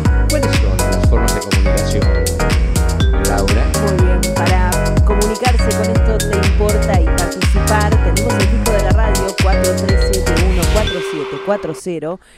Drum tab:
HH |--o---o---o---o-|--o---o---o---o-|--o---o---o---o-|--o---o---o---o-|
SH |x-xxx-xxx-xxx-xx|x-xxx-xxx-xxx-xx|x-xxx-xxx-xxx-xx|x-xxx-xxx-xxx-xx|
CP |----x-------x---|----x-------x---|----x-------x---|----x-------x---|
BD |o---o---o---o---|o---o-o-o---o---|o---o---o---o---|o---o-o-o---o---|

HH |--o---o---o---o-|--o---o---------|
SH |x-xxx-xxx-xxx-xx|x-xxx-xx--------|
CP |----x-------x---|----x-----------|
BD |o---o---o---o---|o---o-o---------|